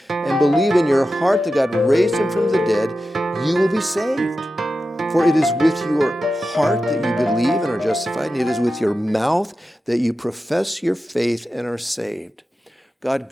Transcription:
0.10 F3
0.30 G4 G5
0.53 F5
0.70 F3 A4
0.91 G4
1.12 F4
1.33 D5
1.52 D5
1.73 A#2 C5
1.93 A#4
2.13 F3 G5
2.36 A#4
2.54 F3 A4
2.74 G4
3.15 F3 A4
3.35 G4
3.56 F4
3.76 D#4
3.97 G4
4.17 D#3
4.38 D#4
4.58 A#3 C5
4.99 F3
5.19 G4 G5
5.42 F5
5.60 F3 A4
5.81 G4
6.01 F4
6.21 A#4 D5
6.42 D5
6.55 D#5
6.63 A#2 F5
6.83 A#4 D5
7.03 F3 G5
7.17 D#5
7.26 F5
7.44 F3
7.49 F5
7.65 G4
7.79 D#5
7.89 F5
8.06 F3 A4
8.26 G4
8.39 G5
8.47 F4 F5
8.67 D#4 G5
8.87 G4
9.07 D#3
9.27 D#4
9.47 A#3 C5

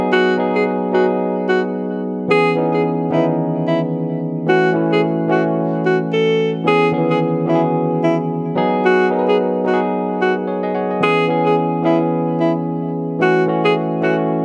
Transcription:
Already playing: F#3 B3 D#4 G#4
0.12 F#4
0.37 F#3 B3 D#4 G#4
0.55 G#4
0.92 F#3 B3 D#4 F#4 G#4
1.49 F#4
2.28 E3 B3 C#4 G#4
2.55 E3 B3 C#4 D#4
2.74 G#4
3.10 D#3 B3 C#4 D#4 E4
3.16 E3
3.68 E4
4.46 E3 A3 C#4 F#4
4.73 E3 A3 C#4 E4
4.92 G#4
5.28 E3 A3 C#4 F#4
5.86 F#4
6.13 A4
6.64 E3 B3 C#4 G#4
6.92 D#3 B3 C#4 G#4
6.98 E3
7.10 G#4
7.46 E3 B3 C#4 E4 F#4
7.55 G#4
8.04 E4
8.55 F#3 B3 D#4 G#4
8.85 F#4
9.10 F#3 B3 D#4 A#4
9.19 B4
9.29 G#4
9.65 F#3 B3 D#4 F#4
9.74 G#4
10.22 F#4
10.47 G#4 C#5
10.63 G#4 D#5
10.75 C#5 F#5
10.90 D#5 G#5
11.00 E3 B3 C#4 G#4
11.28 E3 B3 C#4 G#4
11.46 G#4
11.83 E3 B3 C#4 E4 G#4
12.40 E4
13.19 E3 A3 C#4 F#4
13.46 E3 A3 C#4 F#4
13.65 G#4
14.01 E3 A3 C#4 F#4

